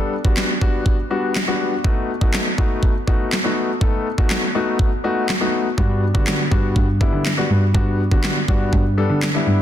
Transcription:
Already playing: grand piano G3 B3 D4 A4
0.24 grand piano G3 B3 D4 F#4, kick
0.37 snare, clap
0.61 grand piano G3 B3 D4 F#4, kick
0.86 kick
1.10 grand piano G3 B3 D4 F#4
1.35 snare, clap
1.47 grand piano G3 B3 D4 F#4
1.84 grand piano A3 B3 D#4 F#4, kick
2.21 grand piano A3 B3 D#4 F#4, kick
2.34 snare, clap
2.58 grand piano A3 B3 D#4 F#4, kick
2.83 kick
3.07 grand piano A3 B3 D#4 F#4, kick
3.32 snare, clap
3.44 grand piano A3 B3 D#4 F#4
3.81 grand piano A3 B3 D#4 A4, kick
4.18 grand piano A3 B3 D#4 F#4, kick
4.30 snare, clap
4.55 grand piano A3 B3 D#4 F#4
4.79 kick
5.04 grand piano A3 B3 D#4 F#4
5.29 snare, clap
5.41 grand piano A3 B3 D#4 F#4
5.77 cello G2, grand piano G3 B3 D4 F#4, kick
6.14 cello D3, grand piano G3 B3 D4 F#4, kick
6.27 snare, clap
6.51 cello G2, grand piano G3 B3 D4 F#4, kick
6.76 cello G2, kick
7.01 grand piano G3 B3 D4 E4, kick
7.13 cello D3
7.25 snare, clap
7.37 grand piano G3 B3 D4 F#4
7.50 cello G2
7.74 cello G2, grand piano G3 B3 D4 F#4, kick
8.11 cello D3, grand piano G3 B3 D4 F#4, kick
8.24 snare, clap
8.48 cello G2, grand piano G3 B3 D4 F#4, kick
8.73 cello G2, kick
8.97 grand piano G3 B3 D4 A4
9.10 cello D3
9.22 snare, clap
9.34 grand piano G3 B3 D4 E4
9.47 cello G2

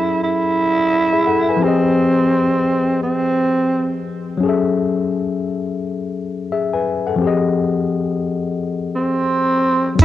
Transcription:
Already playing: tine electric piano F#3 C#4 G#4 A4 E5, tenor saxophone E4
0.23 tenor saxophone E4
1.13 tine electric piano G#4 E5
1.27 tine electric piano A4 F#5
1.49 tine electric piano B4 G#5
1.57 tine electric piano F3 C4
1.62 tenor saxophone C4, tine electric piano G4 G#4
1.68 tine electric piano D#5
3.03 tenor saxophone C4
4.37 tine electric piano F#3 C#4
4.43 tine electric piano G#4 A4
4.49 tine electric piano E5
6.52 tine electric piano G#4 E5
6.73 tine electric piano B4 G#5
7.07 tine electric piano A4 F#5
7.16 tine electric piano F3 C4
7.22 tine electric piano G4 G#4
7.27 tine electric piano D#5
8.96 tenor saxophone C4
9.95 tine electric piano F#3 C#4
9.99 analog synth bass F#1, tine electric piano E4, kick, closed hi-hat, shaker

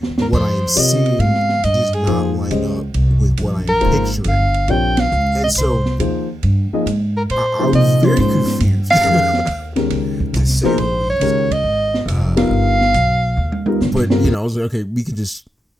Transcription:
Already playing: upright bass D#2
0.03 snare
0.18 snare
0.22 soprano saxophone A#4
0.33 upright bass F2, soprano saxophone C5, kick, crash
0.75 upright piano C3 G3 F4 A#4 C#5, upright bass C3, soprano saxophone D#5, hi-hat pedal, ride
1.06 ride
1.19 upright bass G#2, soprano saxophone F5, ride
1.34 snare
1.49 snare
1.64 upright bass G2, soprano saxophone D#5, hi-hat pedal, ride
1.93 soprano saxophone G#4, ride
2.07 upright bass F2, upright piano F3 A#3 D#4 G#4 C5, ride
2.50 upright bass C#2, upright piano G#3 C#4 G4 C5 D#5, hi-hat pedal, ride
2.94 upright bass C2, ride
3.37 upright bass A#1, hi-hat pedal, ride
3.67 soprano saxophone A#4, ride
3.81 upright bass G#1, upright piano F3 A#3 D#4 G#4 C5, ride
4.24 upright bass G1, hi-hat pedal, ride
4.29 soprano saxophone F5
4.54 ride
4.68 upright bass A#1, upright piano G3 C4 F4 A#4 C#5, soprano saxophone G5, ride
4.97 soprano saxophone F5, snare, ride
5.12 upright bass C#2, hi-hat pedal
5.44 soprano saxophone D#5
5.55 upright bass C2, soprano saxophone C5, ride
5.85 snare
5.98 upright bass D#2, upright piano F3 A#3 D#4 G#4 C5, hi-hat pedal, ride
6.43 upright bass G2, ride
6.72 upright piano F3 A#3 D#4 G#4 D#5, muted upright bass stroke
6.86 upright bass G#2, hi-hat pedal, ride
7.17 soprano saxophone A#4
7.30 upright bass A#2, soprano saxophone C5, ride
7.59 upright piano F3 A#3 D#4 G#4 C5
7.73 upright bass C3, soprano saxophone D#5, hi-hat pedal, ride
8.02 upright piano F3 A#3 C#4 D#4 G#4, soprano saxophone C5, ride
8.17 upright bass G#2, soprano saxophone C5, ride
8.47 snare
8.60 upright bass G2, hi-hat pedal, ride
8.90 soprano saxophone F5, snare, ride
9.03 upright bass F2, upright piano D#3 G#3 C#4 G4 A#4, ride
9.34 snare
9.47 upright bass D#2, hi-hat pedal, ride
9.76 upright piano D#3 G#3 C#4 G4 A#4, snare, ride
9.90 upright bass C#2, snare, ride
10.20 kick
10.33 upright bass C2, hi-hat pedal, ride
10.49 snare
10.63 upright piano F3 A#3 D#4 G#4 C5, soprano saxophone A#4, muted upright bass stroke, snare
10.78 upright bass A#1, soprano saxophone C5, ride
11.10 soprano saxophone C#5
11.20 upright bass C#2, upright piano D#3 G#3 C#4 G4 A#4, hi-hat pedal, ride
11.51 soprano saxophone D#5, kick, ride
11.63 upright bass G#1
11.94 snare
12.06 upright bass F1, hi-hat pedal, ride
12.36 upright piano G3 B3 D#4 F4 A#4, soprano saxophone F5, snare, ride
12.49 upright bass G1
12.81 snare
12.94 upright bass B1, hi-hat pedal, ride
13.37 upright bass D#2
13.52 high tom
13.66 upright piano G3 B3 D#4 F4 A#4, high tom
13.80 upright bass G2, snare, hi-hat pedal
13.95 snare
14.10 upright piano D3 G3 C4 F4 A#4, snare
14.24 upright bass C2, kick, crash

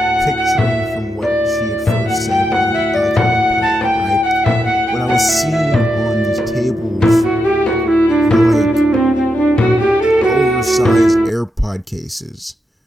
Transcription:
Already playing: harmonium D2 A2, recorder F#5, fiddle F#5
0.37 recorder F#5
0.58 fiddle E5, recorder E5, frame drum
1.22 fiddle D5, recorder D5, frame drum
1.44 frame drum
1.66 frame drum
1.86 harmonium D2 A2, fiddle E5, recorder E5, frame drum
2.08 fiddle F#5, recorder F#5
2.30 fiddle G5, recorder G5
2.52 recorder F#5, fiddle F#5, frame drum
2.74 recorder E5
2.94 fiddle D5, recorder D5
3.17 fiddle F#5, recorder F#5, frame drum
3.62 recorder A5
3.81 fiddle G5, recorder G5, frame drum
4.23 fiddle F#5, recorder F#5
4.44 recorder E5, fiddle E5, frame drum
4.65 recorder F#5, fiddle F#5
4.87 recorder G5
5.08 recorder F#5, fiddle F#5, frame drum
5.29 recorder E5, fiddle E5
5.51 recorder E5, fiddle E5
5.72 fiddle D5, recorder D5, frame drum
6.38 frame drum
6.81 frame drum
7.01 harmonium D2 A2, recorder E4, fiddle E4, frame drum
7.23 recorder F#4, fiddle F#4
7.44 recorder G4, fiddle G4
7.66 fiddle F#4, recorder F#4, frame drum
7.88 recorder E4, fiddle E4
8.09 recorder D4
8.31 recorder E4, fiddle E4, frame drum
8.52 fiddle D4, recorder D4
8.73 fiddle D4, recorder D4
8.93 recorder C4, fiddle C4, frame drum
9.15 fiddle C4, recorder C4
9.36 fiddle D4, recorder D4
9.57 fiddle F#4, recorder F#4, frame drum
9.80 recorder G4, fiddle G4
10.00 fiddle A4, recorder A4
10.20 fiddle F#4, recorder F#4, frame drum
10.65 recorder F#4
10.85 fiddle E4, recorder E4, frame drum

